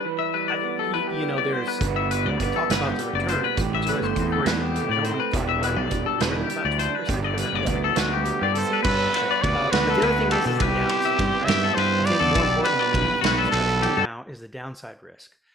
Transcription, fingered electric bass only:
\new Staff \with { instrumentName = "Fingered electric bass" } { \clef bass \time 6/8 \key g \major \tempo 4. = 68 r2. | g,,8. d,16 g,,16 r16 g,,8 r16 fis,,8 r16 | a,,8. g,,16 e,8 e,8. a,8 r16 | e,,8. b,,16 e,,16 r16 e,,8 r16 d,8 r16 |
g,,8. fis,,16 d,8 d,8. g,8 r16 | g,8 r8 d,16 r16 d,8 d,8. b,16 | c,8 r8 g,16 r16 g,8 g,8. e,16 | b,,8 r8 b,,16 r16 b,,8 b,,8. g,16 | }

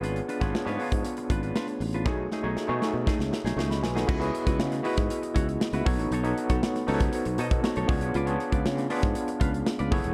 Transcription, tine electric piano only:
\new Staff \with { instrumentName = "Tine electric piano" } { \time 4/4 \key b \mixolydian \tempo 4 = 118 << { r1 | r2. cis'''16 <dis'' b''>16 <b' gis''>16 <a' fis''>16~ | <a' fis''>16 r2. r8. | r2 r8 <cis'' a''>16 <a' fis''>16 <fis' dis''>16 cis''8 r16 |
r1 | } \\ { <b d' eis' gis' cis''>8 r16 <b d' eis' gis' cis''>8 <b d' eis' gis' cis''>4.~ <b d' eis' gis' cis''>16 r4 | <a dis' fis' gis' cis''>8. <a dis' fis' gis' cis''>8 <a dis' fis' gis' cis''>4.~ <a dis' fis' gis' cis''>16 r4 | <b e' fis' gis' dis''>16 <b e' fis' gis' cis'' dis''>4 r16 <b e' fis' gis' dis''>4.~ <b e' fis' gis' dis''>16 r16 <b dis' fis' a' cis''>8~ | <b dis' fis' a' cis''>16 <b dis' fis' a' cis''>4 r16 <b dis' fis' a' bis' cis''>4.~ <b dis' fis' a' bis' cis''>16 r16 <b d' eis' gis' cis''>8~ |
<b d' eis' gis' cis''>16 <b d' eis' gis' cis''>4 r16 <b d' eis' gis' cis''>4.~ <b d' eis' gis' cis''>16 r16 <b e' gis' a' cis''>8 | } >> }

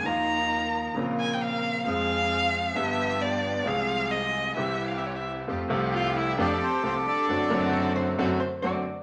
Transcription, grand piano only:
\new Staff \with { instrumentName = "Grand piano" } { \clef bass \time 4/4 \key f \minor \tempo 4 = 133 <ees, ees f bes f'>2 <bes,, bes, des bes c' f'>2 | <f, f aes c' aes'>2 <g,, g, f b d' g'>2 | <c, c f aes c' aes'>2 <c, c e g c' g'>2 | \key f \major <f, f a c' g'>8 <c, c f a c' g'>4. <f, f a c' g'>8 r8 <c, c f a c' g'>8 r8 |
<fis, d fis a c' fis'>8 <fis, d fis a c' fis'>4. <fis, d fis a c' fis'>8 r8 <fis, d fis a c' fis'>8 r8 | }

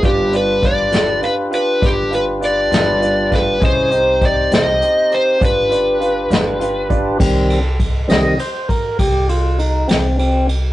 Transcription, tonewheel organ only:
\new Staff \with { instrumentName = "Tonewheel organ" } { \time 12/8 \key c \minor \tempo 4. = 67 <d' f' g' b'>1. | <des' e' aes' des''>8 <c' ees' g' c''>2~ <c' ees' g' c''>8 <d' f' g' b'>2. | <ees g c'>8 r4 <ees g c' ees''>8 c''8 bes'8 g'8 f'8 ees'8 c'8 c'8 r8 | }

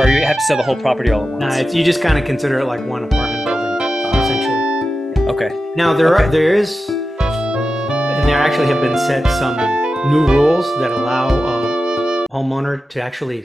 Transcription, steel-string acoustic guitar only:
\new Staff \with { instrumentName = "Steel-string acoustic guitar" } { \time 12/8 \key d \minor \tempo 4. = 59 << { r4 a8 d'8 f'8 d'4. a8 d'8 f'8 d'8 | <cis' e' g'>4 e'8 g'8 g'8 g'4. e'2 | <d c' f' a'>4 c'8 f'8 a'8 f'4. c'8 f'8 a'8 f'8 | } \\ { bes,4 r8 d4 r8 bes,4 r8 d4 r8 | a,4 r8 cis'4 r8 a,4 r8 a,8 bes,8 cis8 | d,4 r8 d4 r8 d,4 r8 d4 r8 | } >> }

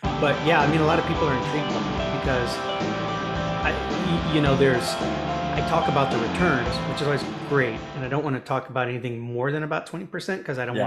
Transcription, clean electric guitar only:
\new Staff \with { instrumentName = "Clean electric guitar" } { \time 4/4 \key g \mixolydian \tempo 4 = 109 a'8. g'8. a'8 b'8. d''8. e''8~ | e''8. d''8. d''2 r8 | c''8. e''8. f''4 g''8 f''8 d''8 | c''2 r2 | }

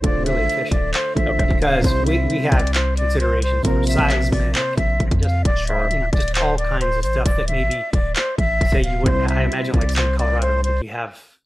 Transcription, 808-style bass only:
\new Staff \with { instrumentName = "808-style bass" } { \clef bass \time 4/4 \key d \minor \tempo 4 = 133 d,,8. a,,16 r8 d,,8 r8 a,,8 d,,16 d,,8. | c,4 r8 c,2~ c,8 | bes,,8. bes,,8. bes,,8 r8 bes,,8 bes,,16 f,8. | d,,4. d,,2 a,,8 |
d,,8. a,,16 r8 d,,8 r8 a,,8 d,,16 d,,8. | c,4 r8 c,2~ c,8 | }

